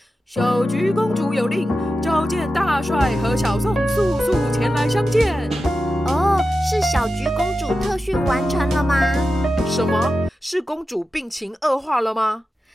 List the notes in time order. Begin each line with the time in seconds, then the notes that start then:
0.36 A#2 F3 G#3
0.41 C#4
1.10 G#3 A#3 C#4
1.69 D#2 D#3 F#3 C#4
2.87 F#3 A#3 D#4
3.00 A#1 C3 C#3 G#3 D#4 C5, kick, open hi-hat
3.45 closed hi-hat
3.76 C#5
3.88 open hi-hat
4.19 B4, muted upright bass stroke
4.32 A#1 D3 A#3 B3 G#4, kick, open hi-hat
4.64 A#4
4.77 B4, closed hi-hat
5.06 open hi-hat
5.20 D2, closed hi-hat
5.50 snare
5.64 D#2 D#3 F#3 C#4 F4 F5, kick, open hi-hat
6.08 closed hi-hat
6.37 F#5, open hi-hat
6.51 open hi-hat
6.82 F5
6.95 G#1, kick, open hi-hat
7.26 D#5
7.39 F5, open hi-hat
7.68 C3 G#3 A#3 F#4
7.83 closed hi-hat
8.13 G#2 C#3 F3 C4 F4
8.26 C#2 D#5, kick, open hi-hat
8.70 C#3 F3 C4 D#4, closed hi-hat
9.02 F5
9.14 C#3 F3 C4 D#4, open hi-hat
9.44 D#5
9.57 F2 C3 F3 A3 D#4, kick, open hi-hat
9.88 C#5
10.02 D#5, closed hi-hat